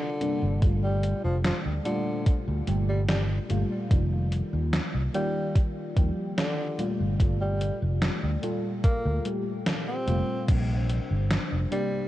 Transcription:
0.00 0.20 C3 medium
0.00 0.71 D3 loud
0.00 0.21 G3 medium
0.00 0.21 A#3 medium
0.00 0.22 D4 loud
0.00 0.17 F4 medium
0.20 0.57 C3 medium
0.20 0.57 G3 medium
0.20 0.57 A#3 medium
0.20 0.58 D4 loud
0.20 closed hi-hat medium
0.42 1.11 G1 medium
0.61 1.80 A#2 medium
0.61 1.80 G3 medium
0.61 1.81 A3 medium
0.61 1.81 F4 medium
0.61 kick loud
0.61 closed hi-hat medium
0.83 1.20 G3 medium
1.03 closed hi-hat medium
1.24 1.49 F1 medium
1.24 1.37 F3 medium
1.44 1.58 F3 medium
1.44 snare loud
1.44 closed hi-hat medium
1.65 1.78 D2 medium
1.85 2.63 A#2 loud
1.85 2.35 D3 medium
1.85 2.64 G3 medium
1.85 2.64 A3 medium
1.85 2.64 F4 loud
1.85 closed hi-hat medium
2.26 kick loud
2.26 closed hi-hat medium
2.48 2.60 D2 medium
2.67 3.38 G1 loud
2.67 3.45 A#2 medium
2.67 3.45 G3 medium
2.67 3.45 A3 medium
2.67 3.46 G4 medium
2.67 closed hi-hat medium
2.89 3.02 G3 medium
3.09 3.22 G3 medium
3.09 snare loud
3.09 closed hi-hat medium
3.49 3.63 G1 loud
3.49 3.86 A#2 loud
3.49 3.86 G3 medium
3.49 3.86 A3 medium
3.49 3.86 F4 loud
3.49 closed hi-hat medium
3.89 4.40 F1 loud
3.89 5.09 D#3 medium
3.89 5.09 G3 medium
3.89 5.10 A#3 medium
3.89 5.10 F4 medium
3.89 kick loud
3.89 closed hi-hat medium
4.32 closed hi-hat medium
4.53 4.78 D#2 medium
4.73 snare loud
4.73 closed hi-hat medium
4.94 5.07 C2 medium
5.14 5.92 D#3 medium
5.14 5.92 G3 medium
5.14 5.64 G3 loud
5.14 5.93 A#3 medium
5.14 5.93 F4 loud
5.14 closed hi-hat medium
5.55 kick loud
5.55 closed hi-hat medium
5.96 6.09 D#2 loud
5.96 6.74 F3 medium
5.96 6.74 G3 medium
5.96 6.74 A#3 medium
5.96 6.74 G4 medium
5.96 kick loud
5.96 closed hi-hat medium
6.38 6.87 D3 medium
6.38 snare loud
6.38 closed hi-hat medium
6.78 7.15 A#2 loud
6.78 7.15 G3 medium
6.78 7.15 A3 medium
6.78 7.15 F4 loud
6.78 closed hi-hat medium
7.00 7.69 G1 medium
7.18 8.37 A#2 medium
7.18 8.38 G3 medium
7.18 8.38 A3 medium
7.18 8.39 F4 medium
7.18 kick loud
7.18 closed hi-hat medium
7.41 7.78 G3 medium
7.61 closed hi-hat medium
7.82 8.07 F1 medium
8.02 snare loud
8.02 closed hi-hat medium
8.23 8.35 D2 medium
8.42 9.21 A#2 medium
8.42 9.21 G3 medium
8.42 9.22 F4 loud
8.42 9.21 A4 medium
8.42 closed hi-hat medium
8.84 9.34 A#3 loud
8.84 kick loud
8.84 closed hi-hat medium
9.05 9.18 D2 medium
9.24 10.02 A#2 medium
9.24 10.02 G3 medium
9.24 10.03 A3 medium
9.24 10.03 G4 medium
9.24 closed hi-hat medium
9.66 snare loud
9.66 closed hi-hat medium
9.88 10.49 C4 medium
10.07 10.20 F1 medium
10.07 10.43 A#2 medium
10.07 10.44 G3 medium
10.07 10.44 A3 medium
10.07 10.44 F4 loud
10.07 closed hi-hat medium
10.47 10.98 A#1 loud
10.47 11.66 C3 medium
10.47 11.67 G3 medium
10.47 11.67 A#3 medium
10.47 11.68 D4 medium
10.47 kick loud
10.47 closed hi-hat medium
10.47 crash medium
10.90 closed hi-hat medium
11.11 11.36 G1 loud
11.31 snare loud
11.31 closed hi-hat medium
11.52 11.64 F1 medium
11.71 12.07 C3 medium
11.71 12.07 G3 medium
11.71 12.07 G3 loud
11.71 12.07 A#3 medium
11.71 12.07 D4 loud
11.71 closed hi-hat medium

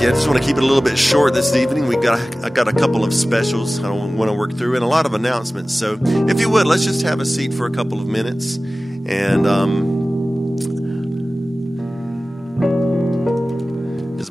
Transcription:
0.00 2.68 C3 medium
0.00 2.69 F3 medium
0.00 2.70 A#3 medium
0.00 2.71 D#4 medium
0.00 2.72 G4 medium
0.00 2.75 C5 soft
0.00 2.76 D#5 medium
0.12 1.06 A#4 medium
1.11 1.34 C5 medium
1.35 1.50 C#5 medium
1.52 1.89 C5 medium
1.93 2.30 A#4 medium
2.72 5.98 C3 medium
2.72 5.99 F3 medium
2.72 6.00 A#3 medium
2.76 6.00 D#4 medium
2.76 6.01 G#4 medium
2.76 3.36 A#4 medium
3.41 6.00 G#4 medium
6.01 9.27 C3 medium
6.01 9.28 F3 medium
6.01 9.29 A#3 medium
6.07 9.30 D#4 medium
6.07 6.13 F#4 medium
6.15 9.34 G4 medium
9.28 12.55 C3 medium
9.28 12.56 F3 medium
9.28 12.57 A#3 medium
9.33 12.57 D#4 medium
9.33 12.58 G4 medium
12.57 14.24 C3 medium
12.57 14.24 F3 medium
12.57 14.24 A#3 medium
12.62 14.24 D#4 medium
12.62 14.24 G4 medium
12.62 13.22 C#5 medium
13.26 14.24 A#4 medium

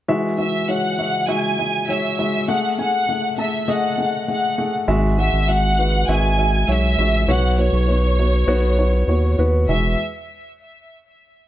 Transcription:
0.08 0.94 E3 medium
0.08 0.30 G#3 medium
0.08 0.30 F#4 medium
0.08 0.31 E5 loud
0.38 0.60 G#3 medium
0.38 0.60 F#4 medium
0.38 0.66 E5 medium
0.38 0.60 E5 medium
0.68 0.90 G#3 medium
0.68 0.91 F#4 medium
0.68 0.91 C#5 medium
0.68 1.29 F#5 medium
0.98 1.20 G#3 medium
0.98 1.21 F#4 soft
0.98 1.21 E5 medium
1.28 1.50 G#3 medium
1.28 1.50 F#4 medium
1.28 1.51 E5 medium
1.28 1.89 G#5 medium
1.59 1.81 G#3 medium
1.59 1.81 F#4 soft
1.59 1.81 E5 medium
1.89 2.11 G#3 medium
1.89 2.11 F#4 soft
1.89 2.11 C#5 medium
1.89 2.49 E5 medium
2.19 2.41 G#3 medium
2.19 2.41 F#4 medium
2.19 2.41 E5 medium
2.48 2.70 A3 medium
2.48 2.70 G#4 medium
2.48 2.71 F#5 medium
2.48 2.77 F#5 medium
2.79 3.01 A3 medium
2.79 3.01 G#4 medium
2.79 3.35 F#5 medium
2.79 3.01 G#5 medium
3.08 3.31 A3 medium
3.08 3.31 G#4 soft
3.08 3.31 F#5 medium
3.38 3.60 A3 medium
3.38 3.60 G#4 medium
3.38 3.67 E5 medium
3.38 3.61 A5 medium
3.68 3.90 A3 medium
3.68 3.90 G#4 medium
3.68 3.91 D#5 medium
3.68 4.29 F#5 medium
3.98 4.20 A3 medium
3.98 4.21 G#4 medium
3.98 4.21 F#5 medium
4.28 4.50 A3 medium
4.28 4.50 G#4 medium
4.28 4.51 F#5 medium
4.28 4.71 F#5 medium
4.58 4.80 A3 medium
4.58 4.80 G#4 medium
4.58 4.81 F#5 medium
4.88 5.30 G#1 medium
4.88 5.74 G#2 medium
4.88 5.10 G#3 medium
4.88 5.10 F#4 medium
4.88 5.10 E5 medium
5.18 5.41 G#3 medium
5.18 5.41 F#4 medium
5.18 5.46 E5 medium
5.18 5.41 F#5 medium
5.33 6.04 G#1 medium
5.48 5.71 G#3 medium
5.48 5.71 F#4 medium
5.48 5.71 E5 medium
5.48 6.09 F#5 medium
5.79 6.01 G#3 medium
5.79 6.01 F#4 medium
5.79 6.01 B4 medium
6.08 6.64 G#1 loud
6.08 6.31 G#3 medium
6.08 6.31 F#4 medium
6.08 6.31 E5 medium
6.08 6.68 G#5 medium
6.38 6.61 G#3 medium
6.38 6.61 F#4 medium
6.38 6.61 E5 medium
6.68 6.96 B1 medium
6.68 6.91 G#3 medium
6.68 6.91 F#4 medium
6.68 6.91 C#5 medium
6.68 7.28 E5 medium
6.98 7.26 A1 medium
6.98 7.21 G#3 medium
6.98 7.21 F#4 medium
6.98 7.21 E5 medium
7.28 7.70 B1 loud
7.28 8.14 B2 medium
7.28 7.50 B3 medium
7.28 7.51 F#4 medium
7.28 7.51 C#5 medium
7.28 7.59 F#5 medium
7.58 7.81 B3 medium
7.58 7.81 F#4 medium
7.58 9.39 C#5 medium
7.58 7.81 C#5 medium
7.73 8.44 B1 medium
7.88 8.11 B3 medium
7.88 8.11 F#4 medium
7.88 8.11 C#5 medium
8.19 8.41 B3 medium
8.19 8.41 F#4 medium
8.19 8.41 C#5 medium
8.47 9.04 B1 loud
8.47 8.70 B3 loud
8.47 8.70 F#4 medium
8.47 8.70 C#5 loud
8.78 9.01 B3 medium
8.78 9.01 F#4 medium
8.78 9.01 C#5 medium
9.07 9.36 D#2 medium
9.07 9.31 B3 medium
9.07 9.31 F#4 medium
9.07 9.31 C#5 medium
9.38 9.66 D#2 medium
9.38 9.61 B3 medium
9.38 9.61 F#4 medium
9.38 9.61 B4 medium
9.68 9.96 E1 medium
9.68 9.97 E2 medium
9.68 9.97 G#3 medium
9.68 9.96 F#4 medium
9.68 9.97 E5 medium

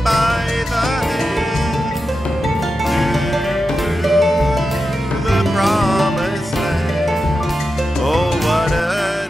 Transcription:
0.00 0.29 B4 medium
0.12 0.96 A1 medium
0.12 high conga medium
0.12 claves medium
0.12 maracas medium
0.30 0.47 E4 medium
0.30 maracas soft
0.48 0.83 E4 medium
0.48 high conga soft
0.48 maracas medium
0.66 high conga soft
0.66 claves medium
0.66 maracas medium
0.83 1.19 A4 medium
0.83 high conga loud
0.83 maracas medium
1.02 1.35 E2 medium
1.02 high conga soft
1.02 maracas soft
1.19 1.37 E4 medium
1.19 high conga soft
1.19 claves medium
1.19 maracas medium
1.37 1.54 E2 medium
1.37 1.72 A4 medium
1.37 high conga soft
1.54 2.38 D2 medium
1.54 high conga medium
1.54 maracas medium
1.72 1.90 A4 medium
1.72 high conga medium
1.72 maracas soft
1.91 high conga soft
1.91 claves medium
2.08 2.43 C5 medium
2.08 high conga soft
2.25 high conga medium
2.43 2.94 D2 medium
2.43 2.61 A4 medium
2.43 high conga soft
2.43 low conga medium
2.43 claves medium
2.61 2.79 F4 medium
2.61 high conga soft
2.79 3.14 A4 medium
2.79 high conga soft
2.97 3.81 A1 medium
2.97 high conga medium
2.97 claves medium
3.14 3.32 D4 medium
3.14 high conga medium
3.33 3.67 D4 medium
3.33 high conga soft
3.51 high conga soft
3.51 claves medium
3.69 4.03 G4 medium
3.69 high conga loud
3.86 4.36 E2 loud
3.86 high conga soft
4.04 4.21 D5 medium
4.04 high conga soft
4.04 claves medium
4.22 4.56 A4 medium
4.22 high conga soft
4.39 5.23 C2 medium
4.39 high conga medium
4.57 4.92 E4 medium
4.57 high conga medium
4.75 high conga soft
4.75 claves medium
4.93 5.28 A#4 medium
4.93 high conga soft
5.11 high conga loud
5.28 5.78 G2 loud
5.28 5.46 G4 medium
5.28 high conga soft
5.28 low conga medium
5.28 claves medium
5.46 5.63 E4 medium
5.46 high conga soft
5.46 low conga medium
5.63 5.98 G4 medium
5.63 high conga soft
5.81 6.65 A2 medium
5.81 high conga medium
5.81 claves medium
5.99 6.16 D4 medium
5.99 high conga medium
6.17 6.52 D4 medium
6.17 high conga soft
6.35 high conga soft
6.35 claves medium
6.53 6.88 G4 medium
6.53 high conga medium
6.70 7.21 E2 medium
6.70 high conga soft
6.88 7.06 D5 medium
6.88 high conga soft
6.88 claves medium
7.06 7.42 A4 medium
7.06 high conga soft
7.23 8.08 D2 medium
7.23 high conga medium
7.43 7.77 F4 medium
7.60 high conga soft
7.60 claves medium
7.60 maracas medium
7.77 8.13 C5 medium
7.77 high conga soft
7.77 maracas medium
7.95 high conga loud
7.95 maracas medium
8.13 8.63 A1 medium
8.13 8.31 A4 medium
8.13 high conga soft
8.13 low conga medium
8.13 claves medium
8.13 maracas soft
8.32 8.49 F4 medium
8.32 high conga soft
8.32 low conga medium
8.32 maracas medium
8.49 8.80 A4 medium
8.49 high conga soft
8.66 8.80 A1 medium
8.66 high conga medium
8.66 claves medium
8.66 maracas medium

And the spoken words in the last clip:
by the hand through, through the promised land. Oh, what a